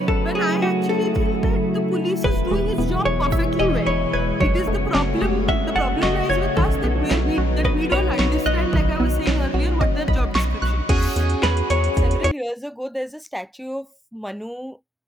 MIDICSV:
0, 0, Header, 1, 7, 480
1, 0, Start_track
1, 0, Tempo, 540541
1, 72, Time_signature, 4, 2, 24, 8
1, 10936, End_track
2, 0, Start_track
2, 0, Title_t, "Hollow-body jazz guitar"
2, 0, Program_c, 0, 26
2, 72, Note_on_c, 0, 69, 93
2, 308, Note_off_c, 0, 69, 0
2, 312, Note_on_c, 0, 68, 81
2, 548, Note_off_c, 0, 68, 0
2, 552, Note_on_c, 0, 66, 77
2, 775, Note_off_c, 0, 66, 0
2, 792, Note_on_c, 0, 69, 84
2, 1717, Note_off_c, 0, 69, 0
2, 1993, Note_on_c, 0, 71, 85
2, 2712, Note_on_c, 0, 73, 90
2, 2734, Note_off_c, 0, 71, 0
2, 3189, Note_off_c, 0, 73, 0
2, 3192, Note_on_c, 0, 75, 89
2, 3429, Note_off_c, 0, 75, 0
2, 3432, Note_on_c, 0, 73, 88
2, 3671, Note_on_c, 0, 71, 78
2, 3679, Note_off_c, 0, 73, 0
2, 3912, Note_on_c, 0, 73, 92
2, 3919, Note_off_c, 0, 71, 0
2, 4868, Note_off_c, 0, 73, 0
2, 4871, Note_on_c, 0, 76, 99
2, 5108, Note_off_c, 0, 76, 0
2, 5111, Note_on_c, 0, 78, 98
2, 5335, Note_off_c, 0, 78, 0
2, 5351, Note_on_c, 0, 75, 94
2, 5592, Note_on_c, 0, 73, 84
2, 5598, Note_off_c, 0, 75, 0
2, 5832, Note_on_c, 0, 69, 87
2, 5839, Note_off_c, 0, 73, 0
2, 6792, Note_on_c, 0, 71, 84
2, 6820, Note_off_c, 0, 69, 0
2, 6857, Note_off_c, 0, 71, 0
2, 7032, Note_on_c, 0, 73, 94
2, 7512, Note_on_c, 0, 75, 82
2, 7526, Note_off_c, 0, 73, 0
2, 9156, Note_off_c, 0, 75, 0
2, 10152, Note_on_c, 0, 71, 96
2, 10375, Note_off_c, 0, 71, 0
2, 10392, Note_on_c, 0, 73, 107
2, 10861, Note_off_c, 0, 73, 0
2, 10872, Note_on_c, 0, 73, 104
2, 10936, Note_off_c, 0, 73, 0
2, 10936, End_track
3, 0, Start_track
3, 0, Title_t, "Synth arpeggio sound"
3, 0, Program_c, 1, 84
3, 1992, Note_on_c, 1, 52, 84
3, 2174, Note_off_c, 1, 52, 0
3, 2231, Note_on_c, 1, 56, 79
3, 2413, Note_off_c, 1, 56, 0
3, 2471, Note_on_c, 1, 59, 85
3, 2653, Note_off_c, 1, 59, 0
3, 2711, Note_on_c, 1, 68, 81
3, 2893, Note_off_c, 1, 68, 0
3, 2951, Note_on_c, 1, 76, 96
3, 3133, Note_off_c, 1, 76, 0
3, 3191, Note_on_c, 1, 80, 87
3, 3373, Note_off_c, 1, 80, 0
3, 3431, Note_on_c, 1, 83, 94
3, 3613, Note_off_c, 1, 83, 0
3, 3671, Note_on_c, 1, 92, 94
3, 3853, Note_off_c, 1, 92, 0
3, 3911, Note_on_c, 1, 54, 86
3, 4093, Note_off_c, 1, 54, 0
3, 4151, Note_on_c, 1, 57, 77
3, 4333, Note_off_c, 1, 57, 0
3, 4391, Note_on_c, 1, 61, 86
3, 4573, Note_off_c, 1, 61, 0
3, 4631, Note_on_c, 1, 68, 84
3, 4814, Note_off_c, 1, 68, 0
3, 4871, Note_on_c, 1, 78, 91
3, 5054, Note_off_c, 1, 78, 0
3, 5111, Note_on_c, 1, 81, 88
3, 5294, Note_off_c, 1, 81, 0
3, 5351, Note_on_c, 1, 85, 97
3, 5533, Note_off_c, 1, 85, 0
3, 5591, Note_on_c, 1, 92, 95
3, 5774, Note_off_c, 1, 92, 0
3, 5832, Note_on_c, 1, 51, 88
3, 6014, Note_off_c, 1, 51, 0
3, 6071, Note_on_c, 1, 59, 80
3, 6253, Note_off_c, 1, 59, 0
3, 6311, Note_on_c, 1, 61, 87
3, 6493, Note_off_c, 1, 61, 0
3, 6552, Note_on_c, 1, 66, 84
3, 6734, Note_off_c, 1, 66, 0
3, 6791, Note_on_c, 1, 75, 96
3, 6973, Note_off_c, 1, 75, 0
3, 7031, Note_on_c, 1, 83, 90
3, 7214, Note_off_c, 1, 83, 0
3, 7271, Note_on_c, 1, 85, 97
3, 7454, Note_off_c, 1, 85, 0
3, 7511, Note_on_c, 1, 90, 95
3, 7694, Note_off_c, 1, 90, 0
3, 7751, Note_on_c, 1, 51, 87
3, 7933, Note_off_c, 1, 51, 0
3, 7991, Note_on_c, 1, 59, 79
3, 8174, Note_off_c, 1, 59, 0
3, 8232, Note_on_c, 1, 61, 85
3, 8414, Note_off_c, 1, 61, 0
3, 8472, Note_on_c, 1, 66, 81
3, 8654, Note_off_c, 1, 66, 0
3, 8711, Note_on_c, 1, 75, 97
3, 8893, Note_off_c, 1, 75, 0
3, 8951, Note_on_c, 1, 83, 91
3, 9133, Note_off_c, 1, 83, 0
3, 9191, Note_on_c, 1, 85, 99
3, 9374, Note_off_c, 1, 85, 0
3, 9431, Note_on_c, 1, 90, 90
3, 9614, Note_off_c, 1, 90, 0
3, 10936, End_track
4, 0, Start_track
4, 0, Title_t, "Synth keys"
4, 0, Program_c, 2, 88
4, 9672, Note_on_c, 2, 61, 77
4, 9672, Note_on_c, 2, 66, 70
4, 9672, Note_on_c, 2, 68, 86
4, 10936, Note_off_c, 2, 61, 0
4, 10936, Note_off_c, 2, 66, 0
4, 10936, Note_off_c, 2, 68, 0
4, 10936, End_track
5, 0, Start_track
5, 0, Title_t, "Analog synth pad"
5, 0, Program_c, 3, 89
5, 0, Note_on_c, 3, 49, 77
5, 72, Note_on_c, 3, 54, 71
5, 72, Note_on_c, 3, 57, 72
5, 72, Note_on_c, 3, 64, 89
5, 1956, Note_off_c, 3, 49, 0
5, 1973, Note_off_c, 3, 54, 0
5, 1973, Note_off_c, 3, 57, 0
5, 1992, Note_on_c, 3, 47, 80
5, 1992, Note_on_c, 3, 52, 74
5, 1992, Note_on_c, 3, 56, 73
5, 3877, Note_off_c, 3, 64, 0
5, 3893, Note_off_c, 3, 47, 0
5, 3893, Note_off_c, 3, 52, 0
5, 3911, Note_on_c, 3, 66, 90
5, 3912, Note_on_c, 3, 49, 81
5, 3912, Note_on_c, 3, 57, 71
5, 5796, Note_off_c, 3, 56, 0
5, 5812, Note_off_c, 3, 57, 0
5, 5812, Note_off_c, 3, 66, 0
5, 5831, Note_on_c, 3, 54, 74
5, 5832, Note_on_c, 3, 59, 71
5, 5832, Note_on_c, 3, 63, 89
5, 7732, Note_off_c, 3, 59, 0
5, 7751, Note_on_c, 3, 61, 74
5, 9636, Note_off_c, 3, 49, 0
5, 9636, Note_off_c, 3, 54, 0
5, 9636, Note_off_c, 3, 63, 0
5, 9652, Note_off_c, 3, 61, 0
5, 10936, End_track
6, 0, Start_track
6, 0, Title_t, "Analog synth bass"
6, 0, Program_c, 4, 38
6, 1992, Note_on_c, 4, 28, 101
6, 2160, Note_off_c, 4, 28, 0
6, 2231, Note_on_c, 4, 28, 90
6, 2399, Note_off_c, 4, 28, 0
6, 2471, Note_on_c, 4, 28, 88
6, 2639, Note_off_c, 4, 28, 0
6, 2711, Note_on_c, 4, 28, 97
6, 2964, Note_off_c, 4, 28, 0
6, 3191, Note_on_c, 4, 28, 102
6, 3359, Note_off_c, 4, 28, 0
6, 3431, Note_on_c, 4, 28, 95
6, 3600, Note_off_c, 4, 28, 0
6, 3671, Note_on_c, 4, 28, 100
6, 3839, Note_off_c, 4, 28, 0
6, 3911, Note_on_c, 4, 30, 109
6, 4079, Note_off_c, 4, 30, 0
6, 4151, Note_on_c, 4, 30, 92
6, 4319, Note_off_c, 4, 30, 0
6, 4391, Note_on_c, 4, 30, 98
6, 4560, Note_off_c, 4, 30, 0
6, 4631, Note_on_c, 4, 30, 95
6, 4883, Note_off_c, 4, 30, 0
6, 5112, Note_on_c, 4, 30, 94
6, 5280, Note_off_c, 4, 30, 0
6, 5351, Note_on_c, 4, 30, 98
6, 5520, Note_off_c, 4, 30, 0
6, 5591, Note_on_c, 4, 30, 103
6, 5759, Note_off_c, 4, 30, 0
6, 5831, Note_on_c, 4, 35, 105
6, 6000, Note_off_c, 4, 35, 0
6, 6071, Note_on_c, 4, 35, 95
6, 6239, Note_off_c, 4, 35, 0
6, 6311, Note_on_c, 4, 35, 104
6, 6479, Note_off_c, 4, 35, 0
6, 6551, Note_on_c, 4, 35, 93
6, 6803, Note_off_c, 4, 35, 0
6, 7032, Note_on_c, 4, 35, 99
6, 7200, Note_off_c, 4, 35, 0
6, 7271, Note_on_c, 4, 35, 99
6, 7440, Note_off_c, 4, 35, 0
6, 7511, Note_on_c, 4, 35, 113
6, 7679, Note_off_c, 4, 35, 0
6, 7752, Note_on_c, 4, 35, 102
6, 7920, Note_off_c, 4, 35, 0
6, 7991, Note_on_c, 4, 35, 91
6, 8159, Note_off_c, 4, 35, 0
6, 8231, Note_on_c, 4, 35, 101
6, 8399, Note_off_c, 4, 35, 0
6, 8472, Note_on_c, 4, 35, 107
6, 8724, Note_off_c, 4, 35, 0
6, 8951, Note_on_c, 4, 35, 91
6, 9119, Note_off_c, 4, 35, 0
6, 9191, Note_on_c, 4, 35, 100
6, 9359, Note_off_c, 4, 35, 0
6, 9432, Note_on_c, 4, 35, 94
6, 9600, Note_off_c, 4, 35, 0
6, 9672, Note_on_c, 4, 40, 101
6, 9840, Note_off_c, 4, 40, 0
6, 9911, Note_on_c, 4, 40, 94
6, 10079, Note_off_c, 4, 40, 0
6, 10151, Note_on_c, 4, 40, 104
6, 10319, Note_off_c, 4, 40, 0
6, 10392, Note_on_c, 4, 40, 105
6, 10560, Note_off_c, 4, 40, 0
6, 10629, Note_on_c, 4, 40, 105
6, 10798, Note_off_c, 4, 40, 0
6, 10872, Note_on_c, 4, 40, 111
6, 10936, Note_off_c, 4, 40, 0
6, 10936, End_track
7, 0, Start_track
7, 0, Title_t, "Drums"
7, 71, Note_on_c, 9, 36, 98
7, 160, Note_off_c, 9, 36, 0
7, 1029, Note_on_c, 9, 36, 81
7, 1118, Note_off_c, 9, 36, 0
7, 1271, Note_on_c, 9, 36, 91
7, 1360, Note_off_c, 9, 36, 0
7, 1992, Note_on_c, 9, 36, 96
7, 2080, Note_off_c, 9, 36, 0
7, 2949, Note_on_c, 9, 36, 81
7, 3038, Note_off_c, 9, 36, 0
7, 3911, Note_on_c, 9, 36, 98
7, 4000, Note_off_c, 9, 36, 0
7, 4391, Note_on_c, 9, 38, 98
7, 4480, Note_off_c, 9, 38, 0
7, 4869, Note_on_c, 9, 36, 81
7, 4958, Note_off_c, 9, 36, 0
7, 5354, Note_on_c, 9, 38, 109
7, 5443, Note_off_c, 9, 38, 0
7, 5831, Note_on_c, 9, 36, 102
7, 5920, Note_off_c, 9, 36, 0
7, 6311, Note_on_c, 9, 38, 101
7, 6400, Note_off_c, 9, 38, 0
7, 6789, Note_on_c, 9, 36, 81
7, 6878, Note_off_c, 9, 36, 0
7, 7274, Note_on_c, 9, 38, 114
7, 7362, Note_off_c, 9, 38, 0
7, 7751, Note_on_c, 9, 36, 98
7, 7840, Note_off_c, 9, 36, 0
7, 8231, Note_on_c, 9, 38, 101
7, 8320, Note_off_c, 9, 38, 0
7, 8709, Note_on_c, 9, 36, 83
7, 8798, Note_off_c, 9, 36, 0
7, 8951, Note_on_c, 9, 36, 92
7, 9040, Note_off_c, 9, 36, 0
7, 9194, Note_on_c, 9, 38, 114
7, 9283, Note_off_c, 9, 38, 0
7, 9672, Note_on_c, 9, 36, 105
7, 9672, Note_on_c, 9, 42, 80
7, 9672, Note_on_c, 9, 49, 96
7, 9761, Note_off_c, 9, 36, 0
7, 9761, Note_off_c, 9, 42, 0
7, 9761, Note_off_c, 9, 49, 0
7, 9791, Note_on_c, 9, 42, 55
7, 9879, Note_off_c, 9, 42, 0
7, 9911, Note_on_c, 9, 42, 71
7, 10000, Note_off_c, 9, 42, 0
7, 10031, Note_on_c, 9, 42, 54
7, 10120, Note_off_c, 9, 42, 0
7, 10152, Note_on_c, 9, 38, 104
7, 10155, Note_on_c, 9, 42, 71
7, 10241, Note_off_c, 9, 38, 0
7, 10244, Note_off_c, 9, 42, 0
7, 10273, Note_on_c, 9, 42, 55
7, 10362, Note_off_c, 9, 42, 0
7, 10390, Note_on_c, 9, 42, 76
7, 10479, Note_off_c, 9, 42, 0
7, 10512, Note_on_c, 9, 42, 57
7, 10601, Note_off_c, 9, 42, 0
7, 10629, Note_on_c, 9, 36, 85
7, 10629, Note_on_c, 9, 42, 65
7, 10718, Note_off_c, 9, 36, 0
7, 10718, Note_off_c, 9, 42, 0
7, 10753, Note_on_c, 9, 42, 56
7, 10842, Note_off_c, 9, 42, 0
7, 10872, Note_on_c, 9, 42, 77
7, 10936, Note_off_c, 9, 42, 0
7, 10936, End_track
0, 0, End_of_file